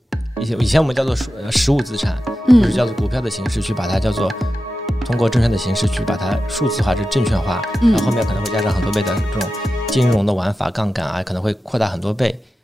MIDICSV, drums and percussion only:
0, 0, Header, 1, 3, 480
1, 0, Start_track
1, 0, Tempo, 476190
1, 126, Time_signature, 4, 2, 24, 8
1, 10249, End_track
2, 0, Start_track
2, 0, Title_t, "Percussion blips"
2, 127, Note_on_c, 9, 76, 62
2, 227, Note_off_c, 9, 76, 0
2, 977, Note_on_c, 9, 76, 62
2, 1077, Note_off_c, 9, 76, 0
2, 1216, Note_on_c, 9, 63, 71
2, 1317, Note_off_c, 9, 63, 0
2, 1806, Note_on_c, 9, 76, 58
2, 1907, Note_off_c, 9, 76, 0
2, 2286, Note_on_c, 9, 63, 51
2, 2387, Note_off_c, 9, 63, 0
2, 2656, Note_on_c, 9, 76, 61
2, 2757, Note_off_c, 9, 76, 0
2, 3486, Note_on_c, 9, 76, 58
2, 3587, Note_off_c, 9, 76, 0
2, 4336, Note_on_c, 9, 76, 61
2, 4437, Note_off_c, 9, 76, 0
2, 5056, Note_on_c, 9, 63, 84
2, 5156, Note_off_c, 9, 63, 0
2, 5166, Note_on_c, 9, 76, 59
2, 5267, Note_off_c, 9, 76, 0
2, 6016, Note_on_c, 9, 76, 61
2, 6116, Note_off_c, 9, 76, 0
2, 6126, Note_on_c, 9, 63, 50
2, 6226, Note_off_c, 9, 63, 0
2, 6845, Note_on_c, 9, 76, 60
2, 6946, Note_off_c, 9, 76, 0
2, 7696, Note_on_c, 9, 76, 59
2, 7797, Note_off_c, 9, 76, 0
2, 7805, Note_on_c, 9, 76, 63
2, 7906, Note_off_c, 9, 76, 0
2, 8656, Note_on_c, 9, 76, 58
2, 8756, Note_off_c, 9, 76, 0
2, 8896, Note_on_c, 9, 63, 75
2, 8996, Note_off_c, 9, 63, 0
2, 9485, Note_on_c, 9, 76, 64
2, 9586, Note_off_c, 9, 76, 0
2, 9965, Note_on_c, 9, 63, 48
2, 10066, Note_off_c, 9, 63, 0
2, 10249, End_track
3, 0, Start_track
3, 0, Title_t, "Drums"
3, 126, Note_on_c, 9, 36, 110
3, 227, Note_off_c, 9, 36, 0
3, 606, Note_on_c, 9, 36, 104
3, 707, Note_off_c, 9, 36, 0
3, 1086, Note_on_c, 9, 36, 110
3, 1187, Note_off_c, 9, 36, 0
3, 1566, Note_on_c, 9, 36, 119
3, 1667, Note_off_c, 9, 36, 0
3, 2046, Note_on_c, 9, 36, 113
3, 2147, Note_off_c, 9, 36, 0
3, 2526, Note_on_c, 9, 36, 115
3, 2627, Note_off_c, 9, 36, 0
3, 3006, Note_on_c, 9, 36, 116
3, 3107, Note_off_c, 9, 36, 0
3, 3486, Note_on_c, 9, 36, 127
3, 3586, Note_off_c, 9, 36, 0
3, 3966, Note_on_c, 9, 36, 113
3, 4066, Note_off_c, 9, 36, 0
3, 4446, Note_on_c, 9, 36, 120
3, 4546, Note_off_c, 9, 36, 0
3, 4926, Note_on_c, 9, 36, 125
3, 5026, Note_off_c, 9, 36, 0
3, 5406, Note_on_c, 9, 36, 123
3, 5506, Note_off_c, 9, 36, 0
3, 5885, Note_on_c, 9, 36, 114
3, 5986, Note_off_c, 9, 36, 0
3, 6365, Note_on_c, 9, 36, 116
3, 6466, Note_off_c, 9, 36, 0
3, 6845, Note_on_c, 9, 36, 118
3, 6946, Note_off_c, 9, 36, 0
3, 7325, Note_on_c, 9, 36, 121
3, 7426, Note_off_c, 9, 36, 0
3, 7805, Note_on_c, 9, 36, 110
3, 7807, Note_on_c, 9, 69, 43
3, 7906, Note_off_c, 9, 36, 0
3, 7908, Note_off_c, 9, 69, 0
3, 8046, Note_on_c, 9, 42, 87
3, 8047, Note_on_c, 9, 69, 90
3, 8147, Note_off_c, 9, 42, 0
3, 8148, Note_off_c, 9, 69, 0
3, 8178, Note_on_c, 9, 69, 49
3, 8278, Note_off_c, 9, 69, 0
3, 8285, Note_on_c, 9, 36, 108
3, 8286, Note_on_c, 9, 42, 35
3, 8288, Note_on_c, 9, 69, 36
3, 8386, Note_off_c, 9, 36, 0
3, 8387, Note_off_c, 9, 42, 0
3, 8389, Note_off_c, 9, 69, 0
3, 8416, Note_on_c, 9, 45, 86
3, 8517, Note_off_c, 9, 45, 0
3, 8523, Note_on_c, 9, 69, 89
3, 8526, Note_on_c, 9, 42, 89
3, 8624, Note_off_c, 9, 69, 0
3, 8627, Note_off_c, 9, 42, 0
3, 8654, Note_on_c, 9, 69, 51
3, 8755, Note_off_c, 9, 69, 0
3, 8765, Note_on_c, 9, 36, 119
3, 8777, Note_on_c, 9, 69, 34
3, 8866, Note_off_c, 9, 36, 0
3, 8878, Note_off_c, 9, 69, 0
3, 9005, Note_on_c, 9, 69, 76
3, 9006, Note_on_c, 9, 42, 88
3, 9106, Note_off_c, 9, 69, 0
3, 9107, Note_off_c, 9, 42, 0
3, 9141, Note_on_c, 9, 69, 52
3, 9242, Note_off_c, 9, 69, 0
3, 9243, Note_on_c, 9, 69, 37
3, 9245, Note_on_c, 9, 36, 120
3, 9344, Note_off_c, 9, 69, 0
3, 9346, Note_off_c, 9, 36, 0
3, 9486, Note_on_c, 9, 42, 88
3, 9490, Note_on_c, 9, 69, 94
3, 9587, Note_off_c, 9, 42, 0
3, 9591, Note_off_c, 9, 69, 0
3, 9616, Note_on_c, 9, 69, 48
3, 9717, Note_off_c, 9, 69, 0
3, 9724, Note_on_c, 9, 69, 35
3, 9725, Note_on_c, 9, 36, 109
3, 9825, Note_off_c, 9, 69, 0
3, 9826, Note_off_c, 9, 36, 0
3, 9965, Note_on_c, 9, 69, 94
3, 9966, Note_on_c, 9, 42, 86
3, 10066, Note_off_c, 9, 69, 0
3, 10067, Note_off_c, 9, 42, 0
3, 10097, Note_on_c, 9, 69, 49
3, 10198, Note_off_c, 9, 69, 0
3, 10202, Note_on_c, 9, 69, 33
3, 10206, Note_on_c, 9, 36, 107
3, 10206, Note_on_c, 9, 42, 34
3, 10249, Note_off_c, 9, 36, 0
3, 10249, Note_off_c, 9, 42, 0
3, 10249, Note_off_c, 9, 69, 0
3, 10249, End_track
0, 0, End_of_file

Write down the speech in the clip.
以前以前我们叫做实实物资产，就是叫做股票的形式去把它叫做通过证券的形式去把它数字化、这证券化，然后后面可能会加上很多倍的这种。金融的玩法杠杆啊，可能会扩大很多倍。